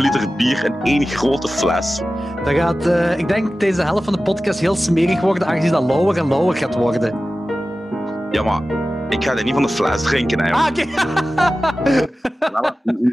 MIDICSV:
0, 0, Header, 1, 2, 480
1, 0, Start_track
1, 0, Key_signature, 5, "minor"
1, 0, Tempo, 755668
1, 57, Time_signature, 2, 2, 24, 8
1, 1017, Tempo, 807537
1, 1497, Tempo, 857143
1, 1977, Tempo, 906344
1, 2936, Key_signature, -4, "major"
1, 2937, Tempo, 810811
1, 4857, Tempo, 770218
1, 7186, End_track
2, 0, Start_track
2, 0, Title_t, "Grand piano"
2, 0, Program_c, 0, 0
2, 0, Control_c, 0, 64, 127
2, 0, Note_on_c, 0, 31, 50
2, 0, Note_on_c, 0, 43, 43
2, 0, Note_on_c, 0, 58, 41
2, 0, Note_on_c, 0, 75, 72
2, 0, Note_on_c, 0, 79, 72
2, 0, Note_on_c, 0, 82, 75
2, 33, Note_on_c, 0, 80, 78
2, 53, Note_on_c, 0, 32, 54
2, 68, Control_c, 0, 64, 0
2, 69, Note_off_c, 0, 58, 0
2, 70, Note_off_c, 0, 31, 0
2, 70, Note_off_c, 0, 79, 0
2, 72, Note_off_c, 0, 43, 0
2, 72, Note_off_c, 0, 82, 0
2, 75, Note_off_c, 0, 75, 0
2, 156, Control_c, 0, 64, 127
2, 285, Note_on_c, 0, 59, 39
2, 286, Note_on_c, 0, 63, 46
2, 505, Note_off_c, 0, 59, 0
2, 506, Note_off_c, 0, 63, 0
2, 514, Note_on_c, 0, 78, 65
2, 520, Note_off_c, 0, 32, 0
2, 524, Note_off_c, 0, 80, 0
2, 530, Note_on_c, 0, 35, 50
2, 547, Control_c, 0, 64, 0
2, 632, Control_c, 0, 64, 127
2, 763, Note_off_c, 0, 78, 0
2, 775, Note_on_c, 0, 59, 40
2, 777, Note_on_c, 0, 63, 40
2, 992, Note_off_c, 0, 59, 0
2, 994, Note_off_c, 0, 63, 0
2, 999, Note_off_c, 0, 35, 0
2, 999, Note_on_c, 0, 76, 76
2, 1009, Note_on_c, 0, 37, 51
2, 1025, Control_c, 0, 64, 0
2, 1138, Control_c, 0, 64, 127
2, 1241, Note_on_c, 0, 73, 62
2, 1244, Note_off_c, 0, 76, 0
2, 1257, Note_on_c, 0, 58, 38
2, 1257, Note_on_c, 0, 64, 40
2, 1475, Note_off_c, 0, 58, 0
2, 1475, Note_off_c, 0, 64, 0
2, 1477, Note_on_c, 0, 71, 63
2, 1479, Note_off_c, 0, 37, 0
2, 1491, Note_off_c, 0, 73, 0
2, 1495, Note_on_c, 0, 39, 45
2, 1508, Control_c, 0, 64, 0
2, 1599, Note_on_c, 0, 68, 48
2, 1605, Note_off_c, 0, 71, 0
2, 1609, Control_c, 0, 64, 127
2, 1718, Note_on_c, 0, 70, 54
2, 1725, Note_off_c, 0, 68, 0
2, 1727, Note_on_c, 0, 58, 32
2, 1733, Note_on_c, 0, 63, 37
2, 1951, Note_off_c, 0, 58, 0
2, 1954, Note_off_c, 0, 63, 0
2, 1955, Note_on_c, 0, 68, 49
2, 1961, Note_off_c, 0, 39, 0
2, 1964, Note_on_c, 0, 32, 41
2, 1969, Note_off_c, 0, 70, 0
2, 1987, Control_c, 0, 64, 0
2, 2082, Control_c, 0, 64, 127
2, 2218, Note_on_c, 0, 39, 29
2, 2454, Note_on_c, 0, 75, 55
2, 2459, Note_off_c, 0, 68, 0
2, 2468, Note_on_c, 0, 56, 32
2, 2611, Note_off_c, 0, 39, 0
2, 2706, Note_on_c, 0, 39, 31
2, 2846, Note_off_c, 0, 56, 0
2, 2909, Note_off_c, 0, 32, 0
2, 2926, Note_on_c, 0, 77, 69
2, 2929, Note_off_c, 0, 75, 0
2, 2935, Note_off_c, 0, 39, 0
2, 2939, Note_on_c, 0, 32, 48
2, 2948, Control_c, 0, 64, 0
2, 3050, Control_c, 0, 64, 127
2, 3164, Note_on_c, 0, 75, 61
2, 3173, Note_off_c, 0, 32, 0
2, 3174, Note_off_c, 0, 77, 0
2, 3176, Note_on_c, 0, 60, 33
2, 3177, Note_on_c, 0, 56, 36
2, 3181, Note_on_c, 0, 63, 36
2, 3395, Note_off_c, 0, 56, 0
2, 3395, Note_off_c, 0, 60, 0
2, 3397, Note_off_c, 0, 63, 0
2, 3412, Note_off_c, 0, 75, 0
2, 3416, Note_on_c, 0, 72, 65
2, 3430, Control_c, 0, 64, 0
2, 3430, Note_on_c, 0, 31, 45
2, 3514, Control_c, 0, 64, 127
2, 3651, Note_on_c, 0, 73, 55
2, 3658, Note_off_c, 0, 31, 0
2, 3658, Note_off_c, 0, 72, 0
2, 3667, Note_on_c, 0, 58, 39
2, 3667, Note_on_c, 0, 63, 38
2, 3880, Note_off_c, 0, 58, 0
2, 3880, Note_off_c, 0, 63, 0
2, 3884, Note_on_c, 0, 75, 69
2, 3895, Note_off_c, 0, 73, 0
2, 3900, Note_on_c, 0, 32, 48
2, 3911, Control_c, 0, 64, 0
2, 3995, Control_c, 0, 64, 127
2, 4133, Note_off_c, 0, 32, 0
2, 4148, Note_on_c, 0, 56, 39
2, 4150, Note_on_c, 0, 63, 38
2, 4151, Note_on_c, 0, 60, 37
2, 4363, Note_on_c, 0, 70, 71
2, 4371, Note_off_c, 0, 75, 0
2, 4599, Note_off_c, 0, 56, 0
2, 4599, Note_off_c, 0, 63, 0
2, 4600, Note_off_c, 0, 60, 0
2, 4616, Note_on_c, 0, 56, 41
2, 4619, Note_on_c, 0, 60, 41
2, 4623, Note_on_c, 0, 63, 43
2, 4832, Note_off_c, 0, 56, 0
2, 4833, Note_off_c, 0, 60, 0
2, 4835, Note_off_c, 0, 63, 0
2, 4849, Note_off_c, 0, 70, 0
2, 4851, Note_on_c, 0, 72, 60
2, 4865, Note_on_c, 0, 39, 51
2, 4867, Control_c, 0, 64, 0
2, 4976, Control_c, 0, 64, 127
2, 5091, Note_on_c, 0, 70, 69
2, 5100, Note_off_c, 0, 39, 0
2, 5101, Note_off_c, 0, 72, 0
2, 5105, Note_on_c, 0, 55, 39
2, 5107, Note_on_c, 0, 58, 41
2, 5108, Note_on_c, 0, 63, 46
2, 5321, Note_off_c, 0, 55, 0
2, 5322, Note_off_c, 0, 58, 0
2, 5323, Note_off_c, 0, 63, 0
2, 5338, Note_off_c, 0, 70, 0
2, 5339, Note_on_c, 0, 67, 71
2, 5352, Note_on_c, 0, 38, 55
2, 5356, Control_c, 0, 64, 0
2, 5458, Control_c, 0, 64, 127
2, 5576, Note_on_c, 0, 68, 61
2, 5580, Note_off_c, 0, 38, 0
2, 5581, Note_off_c, 0, 67, 0
2, 5591, Note_on_c, 0, 53, 40
2, 5591, Note_on_c, 0, 58, 40
2, 5595, Note_on_c, 0, 65, 46
2, 5802, Note_off_c, 0, 53, 0
2, 5802, Note_off_c, 0, 58, 0
2, 5804, Note_off_c, 0, 65, 0
2, 5806, Note_on_c, 0, 70, 70
2, 5818, Note_off_c, 0, 68, 0
2, 5822, Note_on_c, 0, 39, 54
2, 5834, Control_c, 0, 64, 0
2, 5932, Control_c, 0, 64, 127
2, 6052, Note_off_c, 0, 39, 0
2, 6054, Note_on_c, 0, 58, 41
2, 6056, Note_on_c, 0, 51, 40
2, 6062, Note_on_c, 0, 67, 46
2, 6291, Note_off_c, 0, 70, 0
2, 6513, Note_off_c, 0, 58, 0
2, 6514, Note_off_c, 0, 51, 0
2, 6517, Note_off_c, 0, 67, 0
2, 6542, Note_on_c, 0, 51, 46
2, 6542, Note_on_c, 0, 58, 46
2, 6549, Note_on_c, 0, 67, 50
2, 6756, Note_off_c, 0, 51, 0
2, 6756, Note_off_c, 0, 58, 0
2, 6760, Note_off_c, 0, 67, 0
2, 6768, Note_on_c, 0, 78, 90
2, 6782, Note_on_c, 0, 35, 58
2, 6790, Control_c, 0, 64, 0
2, 6887, Control_c, 0, 64, 127
2, 7007, Note_on_c, 0, 76, 64
2, 7010, Note_off_c, 0, 35, 0
2, 7010, Note_off_c, 0, 78, 0
2, 7021, Note_on_c, 0, 51, 44
2, 7021, Note_on_c, 0, 59, 42
2, 7026, Note_on_c, 0, 68, 47
2, 7186, Note_off_c, 0, 51, 0
2, 7186, Note_off_c, 0, 59, 0
2, 7186, Note_off_c, 0, 68, 0
2, 7186, Note_off_c, 0, 76, 0
2, 7186, End_track
0, 0, End_of_file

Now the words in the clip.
liter bier in één grote fles. Dat gaat, eh, ik denk, deze helft van de podcast heel smerig worden, aangezien dat lauwer en lauwer gaat worden. Ja, maar ik ga dat niet van de fles drinken, hè. Ah, oké. In